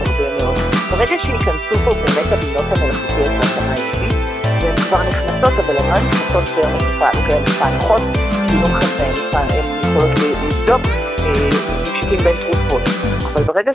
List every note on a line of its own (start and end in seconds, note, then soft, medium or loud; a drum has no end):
0.05 2.72 B4 medium
0.05 0.75 B4 loud
0.05 2.72 E5 medium
0.05 8.10 G5 medium
0.05 2.73 D6 medium
0.05 kick loud
0.05 closed hi-hat medium
0.05 tambourine soft
0.23 tambourine soft
0.39 0.54 E1 loud
0.39 closed hi-hat medium
0.39 tambourine medium
0.56 0.71 E1 medium
0.56 snare soft
0.56 closed hi-hat medium
0.56 tambourine soft
0.73 1.39 G4 medium
0.73 snare loud
0.73 closed hi-hat medium
0.73 tambourine soft
0.90 1.05 E1 medium
0.90 tambourine soft
1.07 open hi-hat medium
1.07 tambourine medium
1.24 1.39 E1 medium
1.24 closed hi-hat medium
1.24 tambourine soft
1.40 1.75 G4 loud
1.40 kick loud
1.40 closed hi-hat medium
1.40 tambourine soft
1.57 tambourine soft
1.74 1.89 E2 loud
1.74 2.75 A4 loud
1.74 kick loud
1.74 closed hi-hat medium
1.74 tambourine medium
1.91 2.06 D1 medium
1.91 closed hi-hat medium
1.91 tambourine soft
2.08 snare loud
2.08 closed hi-hat medium
2.08 tambourine soft
2.25 2.40 E1 medium
2.25 tambourine soft
2.41 kick medium
2.41 open hi-hat medium
2.41 tambourine medium
2.58 2.74 E1 medium
2.58 closed hi-hat medium
2.58 tambourine soft
2.75 3.05 A2 loud
2.75 3.05 C4 medium
2.75 3.05 E4 medium
2.75 3.05 G4 medium
2.75 3.05 A4 medium
2.75 5.42 A4 medium
2.75 3.05 C5 loud
2.75 3.72 C5 loud
2.75 8.11 E5 medium
2.75 10.80 A5 medium
2.75 kick loud
2.75 closed hi-hat medium
2.75 tambourine soft
2.92 snare soft
2.92 tambourine soft
3.09 3.24 A1 loud
3.09 3.39 A2 medium
3.09 3.39 C4 medium
3.09 3.39 E4 medium
3.09 3.39 G4 medium
3.09 3.39 A4 medium
3.09 3.39 B4 medium
3.09 closed hi-hat medium
3.09 tambourine medium
3.26 3.41 A1 medium
3.26 closed hi-hat medium
3.26 tambourine soft
3.43 3.65 A2 loud
3.43 3.65 C4 medium
3.43 3.65 E4 medium
3.43 3.65 G4 medium
3.43 3.65 A4 loud
3.43 3.65 E5 loud
3.43 snare loud
3.43 closed hi-hat medium
3.43 tambourine soft
3.60 3.75 A1 medium
3.60 tambourine soft
3.76 3.89 A2 loud
3.76 3.89 C4 loud
3.76 3.89 E4 medium
3.76 3.89 G4 medium
3.76 3.89 A4 medium
3.76 4.10 B4 loud
3.76 3.89 D5 loud
3.76 open hi-hat medium
3.76 tambourine medium
3.93 4.08 A1 medium
3.93 4.06 A2 loud
3.93 4.06 C4 medium
3.93 4.06 E4 medium
3.93 4.06 G4 medium
3.93 4.06 A4 medium
3.93 4.06 C5 loud
3.93 kick medium
3.93 closed hi-hat medium
3.93 tambourine soft
4.10 4.40 A2 medium
4.10 4.40 C4 medium
4.10 4.40 E4 medium
4.10 4.40 G4 medium
4.10 4.40 A4 medium
4.10 4.45 A4 loud
4.10 4.40 C5 medium
4.10 kick loud
4.10 closed hi-hat medium
4.10 tambourine soft
4.27 tambourine soft
4.44 4.66 A2 medium
4.44 4.59 A2 loud
4.44 4.66 C4 medium
4.44 4.66 E4 medium
4.44 4.66 G4 medium
4.44 4.66 A4 medium
4.44 4.66 C5 loud
4.44 5.41 D5 loud
4.44 closed hi-hat medium
4.44 tambourine medium
4.61 4.76 G1 medium
4.61 closed hi-hat medium
4.61 tambourine soft
4.78 snare loud
4.78 closed hi-hat medium
4.78 tambourine soft
4.94 5.09 A1 medium
4.94 5.07 A2 medium
4.94 5.07 C4 medium
4.94 5.07 E4 medium
4.94 5.07 G4 medium
4.94 5.07 A4 medium
4.94 5.07 C5 loud
4.94 tambourine soft
5.11 5.33 C3 medium
5.11 5.33 C4 medium
5.11 5.33 E4 medium
5.11 5.33 G4 medium
5.11 5.33 A4 medium
5.11 5.33 C5 medium
5.11 kick loud
5.11 open hi-hat medium
5.11 tambourine medium
5.28 5.43 A1 medium
5.28 closed hi-hat medium
5.28 tambourine soft
5.45 5.75 C3 loud
5.45 5.75 C4 medium
5.45 5.75 E4 medium
5.45 8.12 G4 medium
5.45 5.75 G4 medium
5.45 5.75 B4 medium
5.45 6.12 C5 loud
5.45 5.75 C5 loud
5.45 kick loud
5.45 closed hi-hat medium
5.45 tambourine soft
5.62 tambourine soft
5.79 5.94 C2 loud
5.79 6.08 C3 medium
5.79 6.08 C4 medium
5.79 6.08 E4 medium
5.79 6.08 G4 medium
5.79 6.08 B4 medium
5.79 6.08 C5 medium
5.79 closed hi-hat medium
5.79 tambourine medium
5.96 6.11 C2 medium
5.96 snare soft
5.96 closed hi-hat medium
5.96 tambourine soft
6.12 6.35 C3 loud
6.12 6.35 C4 medium
6.12 6.35 E4 medium
6.12 6.35 G4 medium
6.12 6.76 B4 loud
6.12 6.35 B4 loud
6.12 6.35 C5 loud
6.12 snare loud
6.12 closed hi-hat medium
6.12 tambourine soft
6.29 6.44 C2 medium
6.29 tambourine soft
6.46 6.59 C3 loud
6.46 6.59 C4 medium
6.46 6.59 E4 medium
6.46 6.59 G4 medium
6.46 6.59 B4 medium
6.46 6.59 C5 loud
6.46 open hi-hat medium
6.46 tambourine medium
6.63 6.78 C2 medium
6.63 6.76 C3 medium
6.63 6.76 C4 medium
6.63 6.76 E4 medium
6.63 6.76 G4 medium
6.63 6.76 B4 medium
6.63 6.76 C5 loud
6.63 closed hi-hat medium
6.63 tambourine soft
6.80 7.09 C3 medium
6.80 7.09 C4 medium
6.80 7.09 E4 medium
6.80 7.14 G4 loud
6.80 7.09 G4 medium
6.80 7.09 B4 medium
6.80 7.09 C5 medium
6.80 kick loud
6.80 closed hi-hat medium
6.80 tambourine soft
6.97 tambourine soft
7.13 7.29 G1 loud
7.13 7.36 C3 medium
7.13 7.36 C4 medium
7.13 7.36 E4 medium
7.13 7.36 G4 medium
7.13 7.36 B4 medium
7.13 8.18 B4 loud
7.13 7.36 C5 loud
7.13 kick loud
7.13 closed hi-hat medium
7.13 tambourine medium
7.30 7.45 G1 medium
7.30 closed hi-hat medium
7.30 tambourine soft
7.47 snare loud
7.47 closed hi-hat medium
7.47 tambourine soft
7.64 7.79 C2 medium
7.64 7.77 C3 loud
7.64 7.77 C4 medium
7.64 7.77 E4 medium
7.64 7.77 G4 medium
7.64 7.77 B4 medium
7.64 7.77 C5 loud
7.64 tambourine soft
7.81 8.03 F3 medium
7.81 8.03 C4 medium
7.81 8.03 E4 medium
7.81 8.03 G4 medium
7.81 8.03 B4 medium
7.81 8.03 C5 medium
7.81 kick medium
7.81 open hi-hat medium
7.81 tambourine medium
7.98 8.13 C2 medium
7.98 closed hi-hat medium
7.98 tambourine soft
8.14 8.44 A3 loud
8.14 8.44 C4 medium
8.14 8.44 F4 medium
8.14 10.81 A4 medium
8.14 8.44 A4 medium
8.14 10.81 C5 medium
8.14 8.44 C5 loud
8.14 8.49 D5 loud
8.14 10.81 F5 medium
8.14 kick loud
8.14 closed hi-hat medium
8.14 tambourine soft
8.31 snare soft
8.31 tambourine soft
8.48 8.63 F1 loud
8.48 8.78 A3 medium
8.48 8.78 C4 medium
8.48 8.78 F4 medium
8.48 8.78 A4 medium
8.48 8.78 C5 medium
8.48 9.52 C5 loud
8.48 closed hi-hat medium
8.48 tambourine medium
8.65 8.80 F1 medium
8.65 closed hi-hat medium
8.65 tambourine soft
8.82 9.04 A3 loud
8.82 9.04 C4 loud
8.82 9.04 F4 medium
8.82 9.04 A4 medium
8.82 9.04 F5 loud
8.82 snare loud
8.82 closed hi-hat medium
8.82 tambourine soft
8.99 9.14 F1 medium
8.99 tambourine soft
9.16 9.29 A3 loud
9.16 9.29 C4 medium
9.16 9.29 F4 medium
9.16 9.29 A4 medium
9.16 9.29 D5 loud
9.16 open hi-hat medium
9.16 tambourine medium
9.32 9.48 F1 medium
9.32 9.45 A3 medium
9.32 9.45 C4 medium
9.32 9.45 F4 medium
9.32 9.45 A4 medium
9.32 9.45 C5 loud
9.32 kick medium
9.32 closed hi-hat medium
9.32 tambourine soft
9.49 9.79 A3 medium
9.49 9.79 C4 medium
9.49 9.79 F4 medium
9.49 9.79 A4 medium
9.49 9.79 C5 medium
9.49 9.84 F5 loud
9.49 kick loud
9.49 closed hi-hat medium
9.49 tambourine soft
9.66 tambourine soft
9.83 9.98 F2 loud
9.83 10.05 A3 medium
9.83 10.05 C4 medium
9.83 10.05 F4 medium
9.83 10.05 A4 medium
9.83 10.80 A4 loud
9.83 10.05 C5 loud
9.83 closed hi-hat medium
9.83 tambourine medium
10.00 10.15 C2 medium
10.00 closed hi-hat medium
10.00 tambourine soft
10.17 snare loud
10.17 closed hi-hat medium
10.17 tambourine soft
10.34 10.49 F1 medium
10.34 10.46 A3 medium
10.34 10.46 C4 medium
10.34 10.46 F4 medium
10.34 10.46 A4 medium
10.34 10.47 C5 loud
10.34 tambourine soft
10.50 10.73 A3 medium
10.50 10.73 C4 medium
10.50 10.73 F4 medium
10.50 10.73 A4 medium
10.50 10.73 C5 medium
10.50 kick loud
10.50 open hi-hat medium
10.50 tambourine medium
10.67 10.82 F1 medium
10.67 closed hi-hat medium
10.67 tambourine soft
10.84 11.14 E3 loud
10.84 11.14 D4 medium
10.84 11.14 E4 loud
10.84 13.48 G4 medium
10.84 11.14 G4 medium
10.84 11.14 B4 medium
10.84 11.85 B4 loud
10.84 11.14 D5 loud
10.84 12.18 E5 medium
10.84 13.48 G5 medium
10.84 13.48 D6 medium
10.84 kick loud
10.84 closed hi-hat medium
10.84 tambourine soft
11.01 tambourine soft
11.18 11.33 E1 medium
11.18 11.48 E3 medium
11.18 11.48 D4 medium
11.18 11.48 E4 medium
11.18 11.48 G4 medium
11.18 11.48 B4 medium
11.18 11.48 D5 medium
11.18 closed hi-hat medium
11.18 tambourine medium
11.35 11.50 E1 medium
11.35 snare soft
11.35 closed hi-hat medium
11.35 tambourine soft
11.52 11.74 E3 loud
11.52 11.74 D4 medium
11.52 11.74 E4 medium
11.52 11.74 G4 medium
11.52 11.74 B4 medium
11.52 11.74 G5 loud
11.52 snare loud
11.52 closed hi-hat loud
11.52 tambourine soft
11.68 11.84 E1 medium
11.68 tambourine soft
11.85 11.98 G3 loud
11.85 11.98 D4 loud
11.85 11.98 E4 medium
11.85 11.98 G4 medium
11.85 11.98 B4 medium
11.85 12.19 C5 loud
11.85 11.98 E5 loud
11.85 open hi-hat medium
11.85 tambourine medium
12.02 12.17 E1 medium
12.02 12.15 G3 medium
12.02 12.15 D4 medium
12.02 12.15 E4 medium
12.02 12.15 G4 medium
12.02 12.15 B4 medium
12.02 12.15 D5 loud
12.02 kick medium
12.02 closed hi-hat medium
12.02 tambourine soft
12.19 12.49 G2 medium
12.19 12.49 B3 medium
12.19 12.49 D4 medium
12.19 12.49 G4 medium
12.19 12.49 B4 medium
12.19 13.16 B4 loud
12.19 13.48 D5 medium
12.19 12.49 D5 medium
12.19 kick loud
12.19 closed hi-hat loud
12.19 tambourine soft
12.36 tambourine soft
12.53 12.68 G2 loud
12.53 12.75 G2 medium
12.53 12.75 B3 medium
12.53 12.75 D4 medium
12.53 12.75 G4 medium
12.53 12.75 B4 medium
12.53 12.75 D5 loud
12.53 kick loud
12.53 closed hi-hat medium
12.53 tambourine medium
12.70 12.85 F1 medium
12.70 closed hi-hat medium
12.70 tambourine soft
12.87 snare loud
12.87 closed hi-hat loud
12.87 high tom medium
12.87 tambourine soft
13.03 13.18 G1 medium
13.03 13.16 G2 loud
13.03 13.16 B3 medium
13.03 13.16 D4 medium
13.03 13.16 G4 medium
13.03 13.16 B4 medium
13.03 13.16 D5 loud
13.03 high tom medium
13.03 tambourine soft
13.20 13.42 B3 medium
13.20 13.42 D4 medium
13.20 13.42 G4 medium
13.20 13.42 B4 medium
13.20 13.42 D5 medium
13.20 kick medium
13.20 open hi-hat medium
13.20 tambourine medium
13.37 13.48 G1 medium
13.37 closed hi-hat medium
13.37 mid tom medium
13.37 tambourine soft